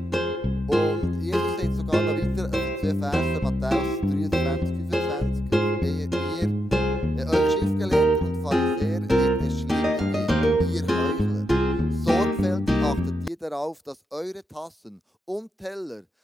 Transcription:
Already playing: F2
0.12 F4 G#4 C5
0.44 C2
0.72 G#2 F4 G#4 C5
1.03 F2
1.32 F4 G#4 C5
1.63 C2
1.92 G#2 F4 G#4 C5
2.22 C2
2.53 E4 G4 C5
2.83 G2
3.12 E2 E4 G4 C5
3.42 C2
3.71 E4 G4 C5
4.03 G2
4.32 E2 E4 G4 C5
4.62 F2
4.92 F4 G#4 C5
5.21 C2
5.52 G#2 F4 G#4 C5
5.82 F2
6.12 F4 G#4 C5
6.42 G#2
6.71 C2 F4 G#4 C5
7.03 D#2
7.32 D#4 G4 A#4
7.62 G2
7.91 D#2 D#4 G4 A#4
8.21 F2
8.51 C4 F4 G#4
8.81 G#2
9.10 C2 C4 F4 A#4
9.40 D#2
9.69 A#3 D#4 G4
9.84 D#5
9.99 G2 F5
10.14 D#5
10.28 D#2 A#3 D#4 G4 C5
10.43 A#4
10.60 F2
10.88 C4 F4 G#4
11.19 G#2
11.49 C2 C4 F4 G#4
11.79 D#2
12.08 A#3 D#4 G4
12.39 G2
12.67 C2 A#3 D#4 G4
12.97 F2

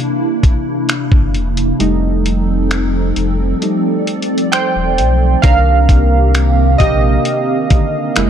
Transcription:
Already playing: C3 A#3 D4 E4
0.43 kick, closed hi-hat
0.89 finger snap, closed hi-hat
1.12 G1, kick
1.34 E1, closed hi-hat
1.57 closed hi-hat
1.79 F1 F3 G3 A3 C4 D#4 A4, closed hi-hat
2.26 closed hi-hat
2.71 finger snap, closed hi-hat
3.16 F1, closed hi-hat
3.61 G3 A3 D#4 D5, closed hi-hat
4.07 closed hi-hat
4.22 closed hi-hat
4.38 closed hi-hat
4.52 C5 G5, finger snap, closed hi-hat
4.76 D#1
4.98 B1, closed hi-hat
5.42 C2 C3 D#3 A#3 C4 D4 G4 A#4 F5, kick, closed hi-hat
5.89 kick, closed hi-hat
6.35 finger snap, closed hi-hat
6.78 A#1 G4 D#5, kick, closed hi-hat
7.25 closed hi-hat
7.70 D3 D#3 A#3, kick, closed hi-hat
8.16 F#1 E3 F#3 G#3 A#3 E4 A#4, finger snap, closed hi-hat

